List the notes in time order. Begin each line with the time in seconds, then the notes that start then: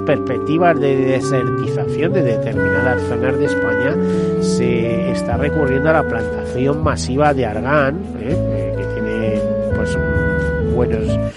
Already playing: G2 G4
0.08 C#4
0.30 A4
0.52 C#4
0.74 B3 F#4
0.97 C#4
1.20 C#3 G4
1.42 B2
1.63 C#3 A4
1.86 B2
2.07 C#3 C#5
2.32 C#4
2.53 F#2 B4
2.75 D4
2.98 A4
3.21 D4
3.44 C#4 B4
3.65 D4
3.89 F#3 A4
4.13 E3
4.37 F#3
4.59 E3
4.84 F#3 D5
5.08 D4
5.31 E2 B4
5.57 B3
5.82 A4
6.06 B3
6.31 A3
6.56 B3
6.82 E2
7.07 B3
7.30 G#4
7.55 B3
7.79 A3
8.06 B3
8.27 A1 C#5
8.53 A3
8.75 A4 B4
9.01 A3
9.22 G#3 C#5
9.48 A3
9.70 E2 B4
9.93 D2
10.15 E2
10.37 D2
10.61 E2 A4
10.84 A3
11.06 A1 D5